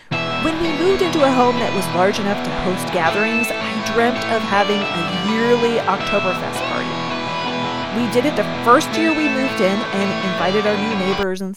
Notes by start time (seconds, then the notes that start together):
0.11 E2 B2 E3 E5
0.31 E2 B2 E3
0.48 E2 B2 E3
0.65 E2 B2 E3 C#5
0.86 E2 B2 E3
1.04 E2 B2 E3
1.19 E2 B2 B4
1.23 E3
1.41 E2 B2 E3
1.57 E2 B2 E3 B4
1.78 E2 B2 E3
1.97 E2 B2 E3
2.14 E2 B2 E3
2.33 E2 B2 E3
2.51 E2 B2 E3
2.69 E2 B2 E3
2.88 E2 B2 E3
3.06 A2 E3 A3 A4
3.24 A2 E3 A3
3.42 A2 E3 A3
3.60 A2 E3 A3 C#5
3.78 A2 E3 A3
3.97 A2 E3 A3
4.16 A2 E3 A3 C#5
4.34 A2 E3 A3
4.52 G2 D3 G3 D5
4.72 G2 D3 G3
4.82 E5
4.90 G2 D3 G3
5.08 G2 D3 G3 D5
5.27 G2 D3 G3 B4
5.44 G2 D3 G3
5.62 G2 D3 G3
5.80 G2 D3 G3
5.98 E2 B2 E3 E5
6.17 E2 B2 E3
6.35 E2 B2 E3
6.54 E2 B2 E3 C#5
6.72 E2 B2 E3
6.91 E2 B2 E3
7.09 E2 B2 E3 B4
7.28 E2 B2 E3
7.46 E2 B2 E3 B4
7.63 E2 B2 E3
7.82 E2 B2 E3
8.00 E2 B2 E3
8.18 E2 B2 E3
8.37 E2 B2 E3
8.55 E2 B2 E3
8.73 E2 B2 E3
8.91 A2 E3 A3 A4
9.10 A2 E3 A3
9.28 A2 E3 A3
9.47 A2 E3 A3 C#5
9.65 A2 E3 A3
9.83 A2 E3 A3
10.01 A2 E3 A3 C#5
10.20 A2 E3 A3
10.38 G2 D3 G3 D5
10.58 G2 D3 G3
10.66 B4
10.75 G2 D3 G3
10.92 G2 D3 G3 C#5
11.11 G2 D3 G3 B4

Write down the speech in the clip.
When we moved into a home that was large enough to host gatherings, I dreamt of having a yearly Oktoberfest party. We did it the first year we moved in and invited our new neighbors and